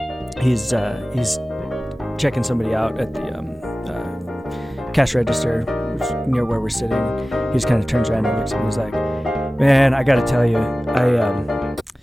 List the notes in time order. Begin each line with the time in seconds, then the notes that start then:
Already playing: D#2 G3 A#3 D#4 F5
0.08 D#4 G4 A#4 D5
0.20 B1
0.36 C2 C3 C4 D#4 G4 A#4 C5
0.69 D#4 G4 A#4 C5 D#5
0.78 G1 D5
1.01 D#4 G4 A#4 C5
1.17 D#2 D#3 C#4 D#4 G4 A#4 C#5 D#5
1.49 D#4 G4 A#4 C5
1.59 C2
1.71 D#4 G4 A#4 C#5
1.84 G1
1.99 G#1 G#2 G3 G#3 C4 D#4 G4 G#4 C5
2.31 D#4 G4 G#4 C5
2.41 D#2
2.64 D#4 G4 G#4 C5
2.82 D2 D#4 G4 G#4 D5
3.14 D#4 G4 G#4 D5
3.22 D#2 G5
3.47 D#5
3.62 A#1 A#2 D3 F3 A#3 D4 F4 G#4 A#4
3.94 D4 F4 G#4 A#4
4.05 F2
4.27 D4 F4 G#4 A#4
4.44 D2 D4 F4 G#4 A#4
4.70 C2
4.78 D4 F4 G#4 C5
4.85 A#1 C5
5.10 D2 A#4
5.27 D#2 D#3 D#4 G4 A#4 D5 D#5
5.67 A#1 D#4 G4 A#4 D5 D#5
6.00 D#4 G4 A#4 D5 F5
6.10 D2
6.33 D6
6.50 G#1 A#5
6.74 B1 G5
6.91 C2 C3 D#4 G4 A#4 C5 D#5
7.31 G1 D#4 G4 A#4 C5 D#5
7.62 D#4 G4 A#4 C5 D#5
7.71 D#2 D#3
7.93 D#4 G4 A#4 C#5 D#5
8.13 C2
8.24 D#4 G4 A#4 C#5 F5
8.38 G1
8.51 G#1 G#2 D#4 G4 G#4 C5 D#5
8.92 D#2 D#4 G4 G#4 C5 D#5
9.25 D#4 G4 G#4 C5 F5
9.35 D2
9.58 A#5
9.75 C2 C6
9.98 A1 G5
10.14 A#1 A#2 D4 F4 G#4 A#4 D5
10.54 D2 D4 F4 G#4 A#4 D5
10.87 D4 F4 G#4 A#4 D5
10.97 F2
11.20 D4 F4 G#4 A#4 D5
11.37 D2
11.48 D4 F4 G#4 A#4 D5
11.62 D2
11.77 D#2 D#3 D#4 G4 A#4 C5, tambourine